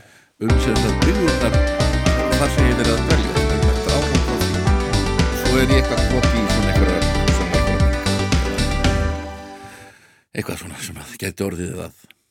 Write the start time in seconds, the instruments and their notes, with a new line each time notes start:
0.48 clean electric guitar G3, grand piano G3 G4, electric grand piano C4 D4 D#4 G4, string machine G4 C6 D6, kick, closed hi-hat, tambourine
0.63 clean electric guitar C4, closed hi-hat, tambourine
0.74 analog synth bass C2, grand piano G3 G4, clean electric guitar D4, open hi-hat, tambourine
0.89 analog synth bass C2, electric grand piano C4 D4 D#4 A4, clean electric guitar D#4, closed hi-hat, tambourine
1.00 clean electric guitar G3, grand piano B3 B4, kick, snare, closed hi-hat, tambourine
1.15 clean electric guitar C4, closed hi-hat, tambourine
1.26 analog synth bass C2, electric grand piano C4 D4 D#4 G4, grand piano C4 C5, clean electric guitar D4, open hi-hat, tambourine
1.41 analog synth bass C2, clean electric guitar D#4, closed hi-hat, tambourine
1.52 clean electric guitar G3, grand piano D4 D5, kick, closed hi-hat, tambourine
1.67 clean electric guitar C4, closed hi-hat, tambourine
1.78 analog synth bass C2, electric grand piano C4 D4 D#4 A4, clean electric guitar D4, grand piano D#4 D#5, kick, open hi-hat, tambourine
1.93 analog synth bass C2, clean electric guitar D#4, closed hi-hat, tambourine
2.05 clean electric guitar G3, grand piano D#4 D#5, kick, snare, closed hi-hat, tambourine
2.19 clean electric guitar C4, electric grand piano C4 D4 D#4 G4, closed hi-hat
2.31 analog synth bass C2, grand piano C4 C5, clean electric guitar D4, open hi-hat, tambourine
2.45 analog synth bass C2, clean electric guitar D#4, closed hi-hat, tambourine
2.57 clean electric guitar E3, electric grand piano A3 D4 E4 F#4, grand piano D4 D5, string machine F#4 E5 A5, kick, closed hi-hat, tambourine
2.71 clean electric guitar F#3, closed hi-hat, tambourine
2.84 analog synth bass D2, clean electric guitar A3, open hi-hat, tambourine
2.97 analog synth bass C2, electric grand piano A3 D4 E4 A4, clean electric guitar D4, closed hi-hat, tambourine
3.10 clean electric guitar E3, kick, snare, closed hi-hat, tambourine
3.23 clean electric guitar F#3, closed hi-hat, tambourine
3.35 analog synth bass D2, clean electric guitar A3, electric grand piano A3 D4 E4 F#4, grand piano A3 A4, kick, open hi-hat, tambourine
3.50 analog synth bass D2, clean electric guitar D4, closed hi-hat, tambourine
3.63 clean electric guitar E3, kick, closed hi-hat, tambourine
3.76 clean electric guitar F#3, closed hi-hat, tambourine
3.89 analog synth bass D2, clean electric guitar A3, electric grand piano A3 D4 E4 A4, open hi-hat, tambourine
4.02 analog synth bass D2, clean electric guitar D4, open hi-hat, tambourine
4.15 clean electric guitar E3, kick, snare, closed hi-hat, tambourine
4.28 clean electric guitar F#3, electric grand piano A3 D4 E4 F#4, closed hi-hat, tambourine
4.41 analog synth bass F#2, clean electric guitar A3, open hi-hat, tambourine
4.54 analog synth bass F#2, clean electric guitar D4, closed hi-hat, tambourine
4.65 electric grand piano G3 B3 D4 G4, clean electric guitar G3, grand piano G3 G4, string machine G4 D5 B5, kick, closed hi-hat, tambourine
4.80 clean electric guitar B3, closed hi-hat, tambourine
4.91 analog synth bass G1, grand piano G3 G4, clean electric guitar D4, open hi-hat, tambourine
5.06 analog synth bass G1, electric grand piano G3 B3 D4 A4, clean electric guitar G4, closed hi-hat, tambourine
5.18 clean electric guitar G3, grand piano B3 B4, kick, snare, closed hi-hat, tambourine
5.32 clean electric guitar B3, closed hi-hat, tambourine
5.44 analog synth bass G1, electric grand piano G3 B3 D4 G4, grand piano C4 C5, clean electric guitar D4, open hi-hat, tambourine
5.58 analog synth bass G1, clean electric guitar G4, closed hi-hat, tambourine
5.70 clean electric guitar G3, grand piano D4 D5, kick, closed hi-hat, tambourine
5.84 clean electric guitar B3, closed hi-hat, tambourine
5.95 analog synth bass G1, electric grand piano G3 B3 D4 A4, clean electric guitar D4, grand piano E4 E5, kick, open hi-hat, tambourine
6.10 analog synth bass G1, clean electric guitar G4, closed hi-hat, tambourine
6.22 clean electric guitar G3, grand piano D4 D5, kick, snare, closed hi-hat, tambourine
6.36 electric grand piano G3 B3 D4 G4, clean electric guitar B3, closed hi-hat
6.48 analog synth bass G1, clean electric guitar D4, grand piano E4 E5, open hi-hat, tambourine
6.63 analog synth bass G1, clean electric guitar G4, closed hi-hat, tambourine
6.74 electric grand piano G3 B3 D4 G4, clean electric guitar G3, grand piano D4 D5, kick, closed hi-hat, tambourine
6.89 clean electric guitar B3, closed hi-hat, tambourine
7.02 analog synth bass D1, clean electric guitar D4, open hi-hat, tambourine
7.15 analog synth bass D1, electric grand piano G3 B3 D4 A4, clean electric guitar G4, closed hi-hat, tambourine
7.28 clean electric guitar G3, kick, snare, closed hi-hat, tambourine
7.41 clean electric guitar B3, closed hi-hat, tambourine
7.53 analog synth bass G1, electric grand piano G3 B3 D4 G4, clean electric guitar D4, grand piano D4 D5, kick, open hi-hat, tambourine
7.67 analog synth bass G1, clean electric guitar G4, closed hi-hat, tambourine
7.80 clean electric guitar G3, kick, closed hi-hat, tambourine
7.93 clean electric guitar B3, closed hi-hat, tambourine
8.06 analog synth bass G2, electric grand piano G3 B3 D4 A4, clean electric guitar D4, open hi-hat, tambourine
8.19 analog synth bass G2, clean electric guitar G4, open hi-hat, tambourine
8.32 clean electric guitar G3, kick, snare, closed hi-hat, tambourine
8.45 electric grand piano G3 B3 D4 G4, clean electric guitar B3, closed hi-hat, tambourine
8.58 analog synth bass D1, clean electric guitar D4, open hi-hat, tambourine
8.71 analog synth bass D1, clean electric guitar G4, closed hi-hat, tambourine
8.84 analog synth bass G1, clean electric guitar G3, electric grand piano G3 B3 D4 G4, string machine D4 G4 B4 G5 B5, grand piano D5, snare, floor tom, open hi-hat